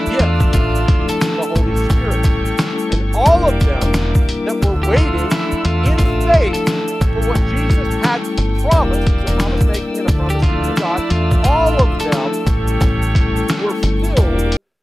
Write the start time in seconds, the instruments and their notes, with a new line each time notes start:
Already playing: saxophone section A3 D4 D5, clean electric guitar E4, string section D5 E5 E6
0.06 muted fingered electric bass stroke, shaker
0.18 fingered electric bass E2, vibraphone A3 D4 F4 A4 E5, clean electric guitar F4, closed hi-hat
0.40 kick, shaker
0.53 fingered electric bass A1, clean electric guitar F4, kick, closed hi-hat, shaker
0.75 shaker
0.85 vibraphone F3 A3 D4 E4 A4, kick, closed hi-hat
1.09 clean electric guitar A4, closed hi-hat, shaker
1.21 snare, closed hi-hat, shaker
1.42 shaker
1.54 fingered electric bass A1, vibraphone G3 A3 C#4 E4 A4, saxophone section A3 G4 C#5, string section A4 G5 C#6, kick, closed hi-hat, shaker
1.77 shaker
1.89 fingered electric bass A1, vibraphone G3 A3 C#4 E4 A4, kick, closed hi-hat, shaker
2.11 shaker
2.24 kick, closed hi-hat, shaker
2.44 vibraphone G3 A3 C#4 E4 A4, shaker
2.58 snare, closed hi-hat, shaker
2.79 shaker
2.92 fingered electric bass G1, closed hi-hat
3.13 shaker
3.25 fingered electric bass E1, vibraphone G3 A#3 D4 E4 A#4, saxophone section A#3 G4 D5, string section G4 E5 D6, kick, closed hi-hat, shaker
3.48 shaker
3.60 kick, closed hi-hat, shaker
3.81 fingered electric bass E1, vibraphone G3 A#3 D4 E4 A#4, closed hi-hat, shaker
3.94 snare, closed hi-hat, shaker
4.15 kick, shaker
4.29 closed hi-hat
4.49 shaker
4.61 fingered electric bass D2, saxophone section D3 A4 E5, vibraphone F3 A3 D4 E4 A4, string section D5 E5 E6, kick, closed hi-hat, shaker
4.83 clean electric guitar G4, shaker
4.96 clean electric guitar F4, kick, closed hi-hat
5.17 vibraphone F3 A3 D4 E4 A4, shaker
5.30 clean electric guitar E4, snare, closed hi-hat, shaker
5.52 muted fingered electric bass stroke, shaker
5.63 fingered electric bass E2, vibraphone A3 D4 F4 A4 E5, clean electric guitar F4, closed hi-hat
5.86 kick, shaker
5.98 fingered electric bass A1, clean electric guitar F4, kick, closed hi-hat, shaker
6.21 shaker
6.31 vibraphone F3 A3 D4 E4 A4, kick, closed hi-hat
6.53 clean electric guitar A4, closed hi-hat, shaker
6.67 snare, closed hi-hat, shaker
6.88 shaker
7.00 fingered electric bass A1, vibraphone G3 A3 C#4 E4 A4, saxophone section A3 G4 C#5, string section A4 G5 C#6, kick, closed hi-hat, shaker
7.22 shaker
7.34 fingered electric bass A1, vibraphone G3 A3 C#4 E4 A4, kick, closed hi-hat, shaker
7.57 shaker
7.70 kick, closed hi-hat
7.89 vibraphone G3 A3 C#4 E4 A4, shaker
8.03 snare, closed hi-hat, shaker
8.24 shaker
8.38 fingered electric bass G1, closed hi-hat
8.59 shaker
8.71 fingered electric bass E1, vibraphone G3 A#3 D4 E4 A#4, saxophone section A#3 G4 D5, string section D5 E6, kick, closed hi-hat, shaker
8.94 shaker
9.07 kick, closed hi-hat
9.26 fingered electric bass E1, vibraphone G3 A#3 D4 E4 A#4, closed hi-hat, shaker
9.40 snare, closed hi-hat, shaker
9.61 kick, shaker
9.74 closed hi-hat, shaker
9.95 shaker
10.07 fingered electric bass D2, vibraphone F3 A3 D4 E4 A4, saxophone section A3 D4 D5, string section E5 E6, kick, closed hi-hat, shaker
10.30 clean electric guitar G4, shaker
10.42 clean electric guitar F4, kick, closed hi-hat
10.62 vibraphone F3 A3 D4 E4 A4, shaker
10.76 clean electric guitar E4, snare, closed hi-hat, shaker
10.97 muted fingered electric bass stroke, shaker
11.09 fingered electric bass E2, vibraphone A3 D4 F4 A4 E5, clean electric guitar F4, closed hi-hat
11.31 kick, shaker
11.44 fingered electric bass A1, clean electric guitar F4, kick, closed hi-hat, shaker
11.66 shaker
11.76 vibraphone F3 A3 D4 E4 A4, kick, closed hi-hat
12.00 clean electric guitar A4, closed hi-hat, shaker
12.12 snare, closed hi-hat, shaker
12.33 shaker
12.45 fingered electric bass A1, vibraphone G3 C#4 E4 A4, saxophone section A3 G4 C#5, string section A4 G5 C#6, kick, closed hi-hat, shaker
12.68 shaker
12.80 fingered electric bass A1, vibraphone G3 A3 C#4 E4 A4, kick, closed hi-hat, shaker
13.02 shaker
13.15 kick, closed hi-hat
13.35 vibraphone G3 A3 C#4 E4 A4, shaker
13.49 snare, closed hi-hat, shaker
13.70 shaker
13.83 fingered electric bass G1, closed hi-hat
14.04 shaker
14.16 fingered electric bass E1, vibraphone G3 A#3 D4 E4 A#4, saxophone section A#3 G4 D5, string section G4 E5 D6, kick, closed hi-hat, shaker
14.39 shaker
14.52 closed hi-hat